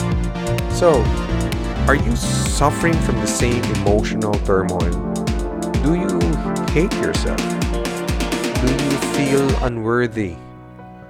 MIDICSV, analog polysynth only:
0, 0, Header, 1, 2, 480
1, 0, Start_track
1, 0, Key_signature, -1, "minor"
1, 0, Tempo, 468750
1, 120, Time_signature, 4, 2, 24, 8
1, 9921, End_track
2, 0, Start_track
2, 0, Title_t, "Analog polysynth"
2, 0, Program_c, 0, 90
2, 0, Note_on_c, 0, 53, 90
2, 0, Note_on_c, 0, 58, 77
2, 0, Note_on_c, 0, 62, 77
2, 0, Note_on_c, 0, 65, 98
2, 265, Note_off_c, 0, 53, 0
2, 266, Note_off_c, 0, 58, 0
2, 267, Note_off_c, 0, 62, 0
2, 268, Note_off_c, 0, 65, 0
2, 355, Note_on_c, 0, 53, 81
2, 357, Note_on_c, 0, 58, 80
2, 359, Note_on_c, 0, 62, 76
2, 360, Note_on_c, 0, 65, 92
2, 551, Note_off_c, 0, 53, 0
2, 553, Note_off_c, 0, 58, 0
2, 553, Note_off_c, 0, 62, 0
2, 554, Note_off_c, 0, 65, 0
2, 595, Note_on_c, 0, 53, 84
2, 597, Note_on_c, 0, 58, 80
2, 598, Note_on_c, 0, 62, 80
2, 600, Note_on_c, 0, 65, 93
2, 792, Note_off_c, 0, 53, 0
2, 792, Note_off_c, 0, 58, 0
2, 793, Note_off_c, 0, 62, 0
2, 794, Note_off_c, 0, 65, 0
2, 836, Note_on_c, 0, 53, 88
2, 837, Note_on_c, 0, 58, 76
2, 838, Note_on_c, 0, 62, 79
2, 840, Note_on_c, 0, 65, 95
2, 1032, Note_off_c, 0, 53, 0
2, 1032, Note_off_c, 0, 58, 0
2, 1033, Note_off_c, 0, 62, 0
2, 1034, Note_off_c, 0, 65, 0
2, 1073, Note_on_c, 0, 53, 115
2, 1075, Note_on_c, 0, 58, 101
2, 1077, Note_on_c, 0, 62, 104
2, 1079, Note_on_c, 0, 65, 127
2, 1270, Note_off_c, 0, 53, 0
2, 1272, Note_off_c, 0, 58, 0
2, 1273, Note_off_c, 0, 62, 0
2, 1273, Note_off_c, 0, 65, 0
2, 1315, Note_on_c, 0, 53, 88
2, 1317, Note_on_c, 0, 58, 81
2, 1319, Note_on_c, 0, 62, 83
2, 1320, Note_on_c, 0, 64, 95
2, 1511, Note_off_c, 0, 53, 0
2, 1512, Note_off_c, 0, 58, 0
2, 1513, Note_off_c, 0, 62, 0
2, 1514, Note_off_c, 0, 64, 0
2, 1555, Note_on_c, 0, 53, 108
2, 1556, Note_on_c, 0, 58, 100
2, 1558, Note_on_c, 0, 62, 102
2, 1560, Note_on_c, 0, 64, 123
2, 1751, Note_off_c, 0, 53, 0
2, 1752, Note_off_c, 0, 58, 0
2, 1753, Note_off_c, 0, 62, 0
2, 1754, Note_off_c, 0, 64, 0
2, 1795, Note_on_c, 0, 55, 87
2, 1797, Note_on_c, 0, 57, 80
2, 1799, Note_on_c, 0, 60, 77
2, 1800, Note_on_c, 0, 64, 98
2, 2186, Note_off_c, 0, 55, 0
2, 2186, Note_off_c, 0, 57, 0
2, 2187, Note_off_c, 0, 60, 0
2, 2188, Note_off_c, 0, 64, 0
2, 2275, Note_on_c, 0, 55, 85
2, 2276, Note_on_c, 0, 57, 77
2, 2278, Note_on_c, 0, 60, 74
2, 2280, Note_on_c, 0, 62, 89
2, 2471, Note_off_c, 0, 55, 0
2, 2472, Note_off_c, 0, 57, 0
2, 2473, Note_off_c, 0, 60, 0
2, 2474, Note_off_c, 0, 62, 0
2, 2516, Note_on_c, 0, 55, 87
2, 2517, Note_on_c, 0, 57, 77
2, 2519, Note_on_c, 0, 60, 82
2, 2521, Note_on_c, 0, 62, 91
2, 2712, Note_off_c, 0, 55, 0
2, 2712, Note_off_c, 0, 57, 0
2, 2713, Note_off_c, 0, 60, 0
2, 2715, Note_off_c, 0, 62, 0
2, 2757, Note_on_c, 0, 55, 89
2, 2758, Note_on_c, 0, 57, 76
2, 2760, Note_on_c, 0, 60, 77
2, 2762, Note_on_c, 0, 64, 95
2, 2952, Note_off_c, 0, 55, 0
2, 2953, Note_off_c, 0, 57, 0
2, 2954, Note_off_c, 0, 60, 0
2, 2955, Note_off_c, 0, 64, 0
2, 2997, Note_on_c, 0, 55, 109
2, 2998, Note_on_c, 0, 57, 108
2, 3000, Note_on_c, 0, 60, 102
2, 3002, Note_on_c, 0, 64, 127
2, 3192, Note_off_c, 0, 55, 0
2, 3193, Note_off_c, 0, 57, 0
2, 3194, Note_off_c, 0, 60, 0
2, 3195, Note_off_c, 0, 64, 0
2, 3236, Note_on_c, 0, 55, 85
2, 3238, Note_on_c, 0, 57, 79
2, 3240, Note_on_c, 0, 60, 81
2, 3241, Note_on_c, 0, 64, 97
2, 3432, Note_off_c, 0, 55, 0
2, 3433, Note_off_c, 0, 57, 0
2, 3434, Note_off_c, 0, 60, 0
2, 3434, Note_off_c, 0, 64, 0
2, 3476, Note_on_c, 0, 55, 114
2, 3478, Note_on_c, 0, 57, 102
2, 3479, Note_on_c, 0, 60, 105
2, 3481, Note_on_c, 0, 64, 123
2, 3672, Note_off_c, 0, 55, 0
2, 3673, Note_off_c, 0, 57, 0
2, 3673, Note_off_c, 0, 60, 0
2, 3674, Note_off_c, 0, 64, 0
2, 3715, Note_on_c, 0, 55, 79
2, 3717, Note_on_c, 0, 57, 73
2, 3718, Note_on_c, 0, 60, 76
2, 3720, Note_on_c, 0, 64, 90
2, 3911, Note_off_c, 0, 55, 0
2, 3912, Note_off_c, 0, 57, 0
2, 3913, Note_off_c, 0, 60, 0
2, 3914, Note_off_c, 0, 64, 0
2, 3955, Note_on_c, 0, 53, 108
2, 3957, Note_on_c, 0, 57, 102
2, 3958, Note_on_c, 0, 62, 101
2, 3960, Note_on_c, 0, 65, 125
2, 4151, Note_off_c, 0, 53, 0
2, 4153, Note_off_c, 0, 57, 0
2, 4153, Note_off_c, 0, 62, 0
2, 4154, Note_off_c, 0, 65, 0
2, 4196, Note_on_c, 0, 53, 105
2, 4198, Note_on_c, 0, 57, 99
2, 4199, Note_on_c, 0, 62, 100
2, 4201, Note_on_c, 0, 65, 120
2, 4392, Note_off_c, 0, 53, 0
2, 4393, Note_off_c, 0, 57, 0
2, 4394, Note_off_c, 0, 62, 0
2, 4394, Note_off_c, 0, 65, 0
2, 4436, Note_on_c, 0, 53, 83
2, 4438, Note_on_c, 0, 57, 79
2, 4440, Note_on_c, 0, 62, 76
2, 4442, Note_on_c, 0, 65, 90
2, 4632, Note_off_c, 0, 53, 0
2, 4633, Note_off_c, 0, 57, 0
2, 4634, Note_off_c, 0, 62, 0
2, 4635, Note_off_c, 0, 65, 0
2, 4675, Note_on_c, 0, 53, 87
2, 4677, Note_on_c, 0, 57, 78
2, 4679, Note_on_c, 0, 62, 77
2, 4680, Note_on_c, 0, 65, 93
2, 4872, Note_off_c, 0, 53, 0
2, 4872, Note_off_c, 0, 57, 0
2, 4873, Note_off_c, 0, 62, 0
2, 4874, Note_off_c, 0, 65, 0
2, 4915, Note_on_c, 0, 53, 89
2, 4916, Note_on_c, 0, 57, 81
2, 4918, Note_on_c, 0, 62, 78
2, 4920, Note_on_c, 0, 65, 96
2, 5111, Note_off_c, 0, 53, 0
2, 5112, Note_off_c, 0, 57, 0
2, 5113, Note_off_c, 0, 62, 0
2, 5114, Note_off_c, 0, 65, 0
2, 5156, Note_on_c, 0, 53, 86
2, 5157, Note_on_c, 0, 57, 78
2, 5159, Note_on_c, 0, 62, 79
2, 5161, Note_on_c, 0, 67, 98
2, 5352, Note_off_c, 0, 53, 0
2, 5352, Note_off_c, 0, 57, 0
2, 5353, Note_off_c, 0, 62, 0
2, 5354, Note_off_c, 0, 67, 0
2, 5395, Note_on_c, 0, 53, 111
2, 5395, Note_on_c, 0, 57, 102
2, 5398, Note_on_c, 0, 62, 101
2, 5400, Note_on_c, 0, 65, 120
2, 5591, Note_off_c, 0, 53, 0
2, 5592, Note_off_c, 0, 57, 0
2, 5593, Note_off_c, 0, 62, 0
2, 5594, Note_off_c, 0, 65, 0
2, 5637, Note_on_c, 0, 53, 81
2, 5638, Note_on_c, 0, 57, 76
2, 5640, Note_on_c, 0, 62, 74
2, 5642, Note_on_c, 0, 64, 86
2, 5832, Note_off_c, 0, 53, 0
2, 5833, Note_off_c, 0, 57, 0
2, 5834, Note_off_c, 0, 62, 0
2, 5835, Note_off_c, 0, 64, 0
2, 5876, Note_on_c, 0, 53, 113
2, 5878, Note_on_c, 0, 57, 100
2, 5879, Note_on_c, 0, 62, 98
2, 5881, Note_on_c, 0, 67, 115
2, 6072, Note_off_c, 0, 53, 0
2, 6073, Note_off_c, 0, 57, 0
2, 6073, Note_off_c, 0, 62, 0
2, 6074, Note_off_c, 0, 67, 0
2, 6117, Note_on_c, 0, 53, 108
2, 6118, Note_on_c, 0, 57, 98
2, 6120, Note_on_c, 0, 62, 104
2, 6122, Note_on_c, 0, 65, 116
2, 6313, Note_off_c, 0, 53, 0
2, 6313, Note_off_c, 0, 57, 0
2, 6314, Note_off_c, 0, 62, 0
2, 6315, Note_off_c, 0, 65, 0
2, 6357, Note_on_c, 0, 53, 85
2, 6358, Note_on_c, 0, 57, 78
2, 6360, Note_on_c, 0, 62, 80
2, 6362, Note_on_c, 0, 65, 98
2, 6552, Note_off_c, 0, 53, 0
2, 6553, Note_off_c, 0, 57, 0
2, 6554, Note_off_c, 0, 62, 0
2, 6555, Note_off_c, 0, 65, 0
2, 6597, Note_on_c, 0, 53, 89
2, 6598, Note_on_c, 0, 57, 80
2, 6600, Note_on_c, 0, 62, 79
2, 6602, Note_on_c, 0, 67, 97
2, 6792, Note_off_c, 0, 53, 0
2, 6793, Note_off_c, 0, 57, 0
2, 6794, Note_off_c, 0, 62, 0
2, 6795, Note_off_c, 0, 67, 0
2, 6837, Note_on_c, 0, 53, 89
2, 6838, Note_on_c, 0, 57, 86
2, 6840, Note_on_c, 0, 62, 86
2, 6841, Note_on_c, 0, 65, 99
2, 7032, Note_off_c, 0, 53, 0
2, 7033, Note_off_c, 0, 57, 0
2, 7034, Note_off_c, 0, 62, 0
2, 7035, Note_off_c, 0, 65, 0
2, 7077, Note_on_c, 0, 53, 88
2, 7078, Note_on_c, 0, 57, 80
2, 7081, Note_on_c, 0, 62, 79
2, 7082, Note_on_c, 0, 65, 99
2, 7272, Note_off_c, 0, 53, 0
2, 7273, Note_off_c, 0, 57, 0
2, 7274, Note_off_c, 0, 62, 0
2, 7275, Note_off_c, 0, 65, 0
2, 7317, Note_on_c, 0, 53, 108
2, 7319, Note_on_c, 0, 57, 101
2, 7320, Note_on_c, 0, 62, 102
2, 7322, Note_on_c, 0, 65, 124
2, 7512, Note_off_c, 0, 53, 0
2, 7513, Note_off_c, 0, 57, 0
2, 7514, Note_off_c, 0, 62, 0
2, 7515, Note_off_c, 0, 65, 0
2, 7557, Note_on_c, 0, 53, 87
2, 7559, Note_on_c, 0, 58, 81
2, 7560, Note_on_c, 0, 62, 81
2, 7561, Note_on_c, 0, 65, 93
2, 7947, Note_off_c, 0, 53, 0
2, 7948, Note_off_c, 0, 58, 0
2, 7948, Note_off_c, 0, 62, 0
2, 7949, Note_off_c, 0, 65, 0
2, 8036, Note_on_c, 0, 53, 110
2, 8037, Note_on_c, 0, 58, 100
2, 8039, Note_on_c, 0, 62, 102
2, 8041, Note_on_c, 0, 65, 120
2, 8232, Note_off_c, 0, 53, 0
2, 8233, Note_off_c, 0, 58, 0
2, 8234, Note_off_c, 0, 62, 0
2, 8234, Note_off_c, 0, 65, 0
2, 8274, Note_on_c, 0, 53, 89
2, 8275, Note_on_c, 0, 58, 84
2, 8277, Note_on_c, 0, 62, 82
2, 8280, Note_on_c, 0, 65, 95
2, 8471, Note_off_c, 0, 53, 0
2, 8472, Note_off_c, 0, 58, 0
2, 8473, Note_off_c, 0, 62, 0
2, 8474, Note_off_c, 0, 65, 0
2, 8515, Note_on_c, 0, 53, 86
2, 8517, Note_on_c, 0, 58, 82
2, 8519, Note_on_c, 0, 62, 78
2, 8521, Note_on_c, 0, 64, 97
2, 8712, Note_off_c, 0, 53, 0
2, 8712, Note_off_c, 0, 58, 0
2, 8713, Note_off_c, 0, 62, 0
2, 8714, Note_off_c, 0, 64, 0
2, 8756, Note_on_c, 0, 53, 90
2, 8758, Note_on_c, 0, 58, 84
2, 8760, Note_on_c, 0, 62, 84
2, 8762, Note_on_c, 0, 64, 99
2, 8952, Note_off_c, 0, 53, 0
2, 8953, Note_off_c, 0, 58, 0
2, 8954, Note_off_c, 0, 62, 0
2, 8955, Note_off_c, 0, 64, 0
2, 8997, Note_on_c, 0, 53, 89
2, 8998, Note_on_c, 0, 58, 83
2, 9000, Note_on_c, 0, 62, 84
2, 9001, Note_on_c, 0, 65, 102
2, 9192, Note_off_c, 0, 53, 0
2, 9193, Note_off_c, 0, 58, 0
2, 9194, Note_off_c, 0, 62, 0
2, 9194, Note_off_c, 0, 65, 0
2, 9236, Note_on_c, 0, 53, 117
2, 9238, Note_on_c, 0, 58, 104
2, 9239, Note_on_c, 0, 62, 105
2, 9241, Note_on_c, 0, 65, 127
2, 9432, Note_off_c, 0, 53, 0
2, 9433, Note_off_c, 0, 58, 0
2, 9434, Note_off_c, 0, 62, 0
2, 9434, Note_off_c, 0, 65, 0
2, 9477, Note_on_c, 0, 53, 89
2, 9478, Note_on_c, 0, 57, 77
2, 9480, Note_on_c, 0, 60, 80
2, 9482, Note_on_c, 0, 65, 97
2, 9672, Note_off_c, 0, 53, 0
2, 9673, Note_off_c, 0, 57, 0
2, 9674, Note_off_c, 0, 60, 0
2, 9675, Note_off_c, 0, 65, 0
2, 9921, End_track
0, 0, End_of_file